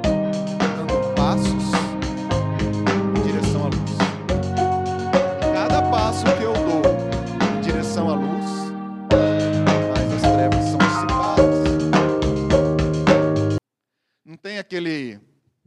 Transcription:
0.03 C2 C3 D#3 G3 C4 D#4 D#5, kick, closed hi-hat
0.33 closed hi-hat
0.47 closed hi-hat
0.60 A#3 A#4, snare, clap
0.75 closed hi-hat
0.88 C4 C5, kick, closed hi-hat
1.02 closed hi-hat
1.16 C2 D#3 G3 C4 C5, kick, closed hi-hat
1.31 closed hi-hat
1.45 kick, closed hi-hat
1.59 closed hi-hat
1.73 snare, clap
2.02 kick, closed hi-hat
2.17 closed hi-hat
2.29 G#1 G#3 C4 C5, kick, closed hi-hat
2.58 D#3 G#3 C4, kick, closed hi-hat
2.73 closed hi-hat
2.86 G3 G4, snare, clap
3.15 G#3 G#4, kick, closed hi-hat
3.29 snare, closed hi-hat
3.43 G#1 G#3 G#4, kick, closed hi-hat
3.58 closed hi-hat
3.72 kick, closed hi-hat
3.86 closed hi-hat
4.00 snare, clap
4.28 F#1 C#3 F#3 A#3 C#4 F#4, kick, closed hi-hat
4.42 closed hi-hat
4.56 F#4 F#5, closed hi-hat
4.71 closed hi-hat
4.85 closed hi-hat
4.99 closed hi-hat
5.13 C#4 C#5, snare, clap
5.28 closed hi-hat
5.42 D#4 D#5, kick, closed hi-hat
5.55 closed hi-hat
5.69 F#1 F#4 F#5, kick, closed hi-hat
5.84 closed hi-hat
5.98 kick, closed hi-hat
6.12 closed hi-hat
6.26 C#4 C#5, snare, clap
6.54 D#4 D#5, kick, closed hi-hat
6.69 closed hi-hat
6.84 A#1 F3 A#3 C#4 F4 C#5, kick, closed hi-hat
6.99 closed hi-hat
7.12 kick, closed hi-hat
7.26 closed hi-hat
7.40 G#3 G#4, snare, clap
7.68 A#3 A#4, kick, closed hi-hat
7.83 closed hi-hat
7.96 D#3 G3 A#3 D#4 G4
9.10 G#1 G#2 D#4 G#4 C5 C#5, kick, crash
9.18 D#5
9.25 closed hi-hat
9.39 closed hi-hat
9.53 G#1, closed hi-hat
9.66 D#4 G#4 C5 D#5, snare, clap
9.81 closed hi-hat
9.96 A#1, kick, closed hi-hat
10.09 snare, closed hi-hat
10.22 G#1 D#4 G#4 C5 F5, kick, closed hi-hat
10.38 closed hi-hat
10.52 kick, closed hi-hat
10.66 closed hi-hat
10.80 C6 F6, snare, clap
10.95 A#5 D#6, closed hi-hat
11.09 G5 C6, kick, closed hi-hat
11.23 D#5 G#5, closed hi-hat
11.36 D#2 D#3 D#4 G4 A#4 C#5, kick, closed hi-hat
11.51 closed hi-hat
11.66 kick, closed hi-hat
11.79 D#2, closed hi-hat
11.93 D#4 G4 A#4 C5, snare, clap
12.08 closed hi-hat
12.22 C#2, kick, closed hi-hat
12.36 closed hi-hat
12.50 D#2 D#4 G4 A#4 C#5, kick, closed hi-hat
12.65 closed hi-hat
12.79 kick, closed hi-hat
12.93 closed hi-hat
13.07 D#2 D#4 G4 A#4 C#5, snare, clap
13.22 closed hi-hat
13.36 G#1, closed hi-hat
13.50 closed hi-hat

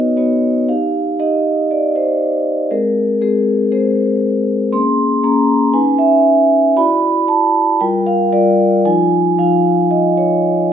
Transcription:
Already playing: B3 D#4 F#4 B4 C#5 D#5
0.17 B3 D#4 F#4 C#5
0.69 D#4 G4 F5
1.20 D#4 G4 D#5
1.71 D5
1.96 C5
2.70 G#3 C4 G#4 A#4
3.22 G#3 C4 G#4
3.72 G#3 C4 G#4 C5
4.73 A#3 C#4 G#4 C6
5.23 A#3 C#4 G#4 A#5
5.73 C#4 D#4 B4 G#5
5.98 E5
6.77 E4 F#4 D5 B5
7.28 A5
7.80 G3 F4 A#4 G5
8.06 F5
8.32 G3 F4 A#4 D5
8.85 F3 D#4 F4 G#5
9.38 F3 D#4 F4 F5
9.91 D#5
10.17 C#5

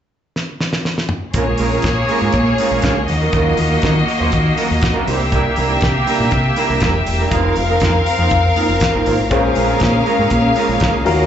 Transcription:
0.36 snare
0.61 snare
0.73 snare
0.85 snare
0.98 snare
1.09 mid tom
1.34 A#1 G#3 A#3 C#4 F4 G#4 A#4 C#5, kick, closed hi-hat
1.46 muted clean electric guitar stroke
1.58 A#1 G#3 C#4 F4 A#4, open hi-hat
1.71 G#3 C#4 F4 A#4
1.82 A#2, muted clean electric guitar stroke, kick, snare, closed hi-hat
1.97 muted clean electric guitar stroke
2.08 G#3 C#4 F4 A#4, open hi-hat
2.21 G#2 G#3 C#4 F4 A#4
2.32 A#2, kick, closed hi-hat
2.46 muted clean electric guitar stroke
2.58 G#3 C#4 F4 A#4, open hi-hat
2.71 A#1 G#3 C#4 F4 A#4
2.82 C#2 G#3 C#4 F4 A#4, kick, snare, closed hi-hat
2.96 muted clean electric guitar stroke
3.07 D#2 A#3 F#4 D#5, muted clean electric guitar stroke, open hi-hat
3.21 F#3 C#4 F4 A#4
3.33 D#2 F#3 C#4 F4 A#4, kick, closed hi-hat
3.57 D#2, muted clean electric guitar stroke, open hi-hat
3.70 F#3 C#4 F4 A#4
3.82 D#3 F#3 C#4 F4 A#4, kick, snare, closed hi-hat
3.95 muted clean electric guitar stroke
4.07 muted clean electric guitar stroke, open hi-hat
4.19 D#2 F#3 C#4 F4 C5
4.32 D#3, kick, closed hi-hat
4.45 muted clean electric guitar stroke
4.56 F#3 C#4 F4 A#4, open hi-hat
4.69 D#2, muted clean electric guitar stroke
4.81 muted clean electric guitar stroke, kick, snare, closed hi-hat
4.94 F#3 C#4 F4 A#4
5.06 C2 G3 A#3 D4 E4 G4 C5 E5, open hi-hat
5.19 muted clean electric guitar stroke
5.32 G3 D4 E4 A#4, kick, closed hi-hat
5.44 muted clean electric guitar stroke
5.56 C2 G3 D4 E4 A#4, open hi-hat
5.69 G3 D4 E4 A#4
5.81 C3, muted clean electric guitar stroke, kick, snare, closed hi-hat
5.94 muted clean electric guitar stroke
6.06 G3 D4 E4 A#4, open hi-hat
6.19 A#2 G3 D4 E4 A#4
6.31 C3, muted clean electric guitar stroke, kick, closed hi-hat
6.44 muted clean electric guitar stroke
6.56 G3 D4 E4 A#4, open hi-hat
6.69 C2 G3 D4 E4 A#4
6.80 E1 G3 D4 E4 A#4, kick, snare, closed hi-hat
6.94 muted clean electric guitar stroke
7.06 E1, muted clean electric guitar stroke, open hi-hat
7.19 G3 D4 E4 A#4
7.31 F1 A#3 C4 D#4 F4 A#4 F5, kick, closed hi-hat
7.56 F1, muted clean electric guitar stroke, open hi-hat
7.69 A#3 D#4 F4 A#4
7.80 F2 A#3 D#4 F4 A#4, kick, snare, closed hi-hat
7.94 muted clean electric guitar stroke
8.06 muted clean electric guitar stroke, open hi-hat
8.18 F2 A#3 D#4 F4 C5
8.30 F2, kick, closed hi-hat
8.43 muted clean electric guitar stroke
8.56 A#3 D#4 F4 A#4, open hi-hat
8.68 F1, muted clean electric guitar stroke
8.80 muted clean electric guitar stroke, kick, snare, closed hi-hat
8.93 G1 A#3 D#4 F4 A#4
9.06 G#1 A#3 D#4 F4 C5, open hi-hat
9.18 A1, muted clean electric guitar stroke
9.30 A#1 C#3 G#3 A#3 C#4 F4 G#4 A#4 C5 F5, kick, closed hi-hat
9.43 muted clean electric guitar stroke
9.55 A#1 G#3 C#4 F4 A#4, open hi-hat
9.68 G#3 C#4 F4 A#4
9.80 A#2, muted clean electric guitar stroke, kick, snare, closed hi-hat
9.93 muted clean electric guitar stroke
10.05 G#3 C#4 F4 A#4, open hi-hat
10.18 G#2 G#3 C#4 F4 A#4
10.30 A#2, muted clean electric guitar stroke, kick, closed hi-hat
10.43 muted clean electric guitar stroke
10.55 G#3 C#4 F4 A#4, open hi-hat
10.68 A#1 G#3 C#4 F4 A#4
10.80 C#2 G#3 C#4 F4 A#4, kick, snare, closed hi-hat
10.94 muted clean electric guitar stroke
11.05 D#2 C#3 F#3 A#3 C#4 F4 F#4 A#4 D#5 F5, open hi-hat
11.19 F#3 C#4 F4 A#4

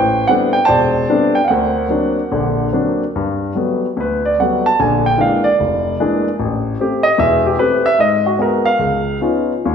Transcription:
Already playing: A1 A2 B4 C5 G5
0.28 G3 A3 B3 C4 D4 F#5
0.53 G5
0.65 E1 C5 D5 A5
1.10 G3 A3 B3 C4 D4
1.35 G5
1.44 F5 F#5
1.50 D2 A#4 C5
1.89 F#3 A#3 C4 D4
2.31 A#1 D3
2.73 F#3 A#3 C4 D4
3.16 G2
3.55 F#3 G3 A3 B3
3.97 D2 B4
4.25 D5
4.40 F#3 G3 A3 B3 F#5
4.66 A5
4.80 A#1 D3 G#5
5.06 G5
5.18 E3 G#3 A#3 D4 F5
5.44 D5
5.60 F1
6.00 E3 G#3 A#3 D4
6.40 A1
6.80 A3 C4 G4
7.03 D#5
7.18 E1 E2 E5
7.47 G4
7.59 A3 C4 G4 B4
7.86 E5
7.99 G#2 D#5
8.26 F#4
8.39 G#3 B3 F#4 A#4
8.65 F5
8.79 C#2
9.21 B3 C#4 D#4 F4
9.65 D#2

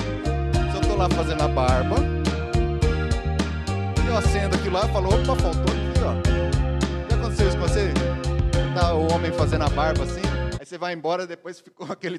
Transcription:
Already playing: G#1 G#3 C4 D#4 G4
0.24 C#2 A#3 D#4 F4, closed hi-hat
0.53 C#3 A#3 D#4 F4, kick, closed hi-hat
0.81 A#3 D#4 F4, kick, closed hi-hat
0.97 C#2
1.10 C#3 A#3 D#4 F4, snare, closed hi-hat
1.39 C#2 A#3 D#4 F4, closed hi-hat
1.67 F2 C#3 A#3 D#4 F4, kick, snare, closed hi-hat
1.95 D#2 A#3 D#4 F4, kick, closed hi-hat
2.25 C#3 A#3 D#4 F4, snare, closed hi-hat
2.53 D2 A#3 D#4 F4, kick, closed hi-hat
2.81 D#2 D#3 A#3 C#4 G4, kick, closed hi-hat
3.10 A#3 C#4 G4, kick, closed hi-hat
3.25 D#2
3.39 D#3 A#3 C#4 G4, snare, closed hi-hat
3.67 G2 A#3 C#4 G4, closed hi-hat
3.96 F2 D#3 A#3 C#4 G4, kick, snare, closed hi-hat
4.24 D#2 A#3 C#4 G4, kick, closed hi-hat
4.52 D#3 A#3 C#4 G4, snare, closed hi-hat
4.82 C2 A#3 C#4 G4, closed hi-hat
5.10 C#2 C#3 F3 G#3 C4, kick, closed hi-hat
5.25 closed hi-hat
5.38 F3 G#3 C4, kick, closed hi-hat
5.53 C#2, closed hi-hat
5.67 C#3 F3 G#3 C4, snare, closed hi-hat
5.95 F2 F3 G#3 C4, kick, closed hi-hat
6.24 D#2 C#3 F3 G#3 C4, kick, closed hi-hat
6.53 C#2 F3 G#3 C4, kick, closed hi-hat
6.81 C#3 F3 G#3 C4, snare, closed hi-hat
7.10 C2 F3 G#3 C4, kick, closed hi-hat
7.38 C#2 C#3 F3 G#3 C4, kick, closed hi-hat
7.67 C#2 F3 G#3 C4, kick, closed hi-hat
7.96 C#3 F3 G#3 C4, snare, closed hi-hat
8.24 C#2 F3 G#3 C4, closed hi-hat
8.39 kick
8.53 C#3 F3 G#3 C4, kick, snare, closed hi-hat
8.81 F2 F3 G#3 C4, kick, closed hi-hat
9.09 C#3 F3 G#3 C4, snare, closed hi-hat
9.38 A1 F3 G#3 C4, closed hi-hat, mid tom
9.52 floor tom
9.67 A#1 A#2 F3 G#3 C#4, kick, closed hi-hat
9.96 F3 G#3 C#4, kick, closed hi-hat
10.09 closed hi-hat
10.24 C2 A#2 F3 G#3 C#4, snare, closed hi-hat
10.52 A#1 F3 G#3 C#4, closed hi-hat

